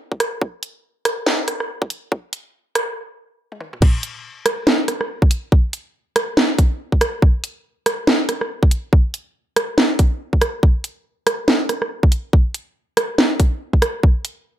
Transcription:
0.12 kick medium
0.20 cross-stick medium
0.20 closed hi-hat medium
0.42 kick loud
0.63 closed hi-hat medium
1.05 cross-stick medium
1.05 closed hi-hat medium
1.26 snare loud
1.48 cross-stick soft
1.48 closed hi-hat medium
1.60 cross-stick soft
1.82 kick loud
1.90 closed hi-hat medium
2.12 kick loud
2.33 closed hi-hat medium
2.75 cross-stick medium
2.75 closed hi-hat medium
3.52 high tom medium
3.61 mid tom medium
3.73 mid tom medium
3.82 kick loud
3.82 crash loud
4.03 closed hi-hat medium
4.46 cross-stick medium
4.46 closed hi-hat medium
4.67 snare loud
4.88 cross-stick medium
4.88 closed hi-hat medium
5.01 cross-stick medium
5.22 kick loud
5.31 closed hi-hat medium
5.52 kick loud
5.73 closed hi-hat medium
6.16 cross-stick medium
6.16 closed hi-hat medium
6.37 snare loud
6.58 kick loud
6.58 closed hi-hat medium
6.92 kick medium
7.01 cross-stick medium
7.01 closed hi-hat medium
7.22 kick loud
7.44 closed hi-hat medium
7.86 cross-stick medium
7.86 closed hi-hat medium
8.07 snare loud
8.29 cross-stick medium
8.29 closed hi-hat medium
8.41 cross-stick medium
8.63 kick loud
8.71 closed hi-hat medium
8.93 kick loud
9.14 closed hi-hat medium
9.56 cross-stick medium
9.56 closed hi-hat medium
9.78 snare loud
9.99 kick loud
9.99 closed hi-hat medium
10.33 kick medium
10.41 cross-stick medium
10.41 closed hi-hat medium
10.63 kick loud
10.84 closed hi-hat medium
11.27 cross-stick medium
11.27 closed hi-hat medium
11.48 snare loud
11.69 cross-stick medium
11.69 closed hi-hat medium
11.82 cross-stick medium
12.03 kick loud
12.12 closed hi-hat medium
12.33 kick loud
12.54 closed hi-hat medium
12.97 cross-stick medium
12.97 closed hi-hat medium
13.18 snare loud
13.40 kick loud
13.40 closed hi-hat medium
13.73 kick medium
13.82 cross-stick medium
13.82 closed hi-hat medium
14.03 kick loud
14.25 closed hi-hat medium

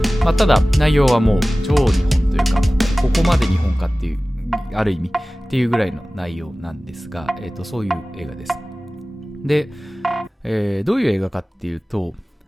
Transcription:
0.00 0.21 D1 medium
0.00 10.28 G3 medium
0.00 10.28 C4 medium
0.00 3.49 F4 medium
0.00 3.49 A4 medium
0.04 snare loud
0.04 closed hi-hat medium
0.21 1.07 F1 medium
0.21 low woodblock medium
0.39 closed hi-hat medium
0.56 kick loud
0.56 closed hi-hat soft
0.73 kick loud
0.73 closed hi-hat medium
1.08 closed hi-hat medium
1.25 1.59 D1 medium
1.42 snare loud
1.42 closed hi-hat medium
1.70 kick medium
1.77 2.10 F1 medium
1.77 closed hi-hat medium
1.77 low woodblock medium
1.87 kick loud
1.87 snare soft
1.94 closed hi-hat soft
2.11 3.31 F1 loud
2.11 kick loud
2.11 closed hi-hat medium
2.39 low woodblock medium
2.46 closed hi-hat medium
2.56 low woodblock soft
2.63 kick medium
2.63 closed hi-hat soft
2.80 snare loud
2.80 closed hi-hat medium
2.98 closed hi-hat soft
2.98 low woodblock medium
3.15 cross-stick medium
3.15 closed hi-hat medium
3.25 cross-stick medium
3.32 kick loud
3.32 cross-stick medium
3.32 closed hi-hat soft
3.42 cross-stick medium
3.49 sub drop medium
4.17 6.59 A#4 medium
4.36 10.28 F4 medium
4.53 low woodblock soft
5.14 low woodblock soft
5.73 low woodblock soft
6.49 10.20 C5 medium
7.29 low woodblock soft
7.91 low woodblock soft
8.50 low woodblock soft
10.05 low woodblock soft
10.08 low woodblock soft
10.11 low woodblock soft
10.13 low woodblock soft
10.16 low woodblock soft
10.18 low woodblock soft
10.20 low woodblock soft

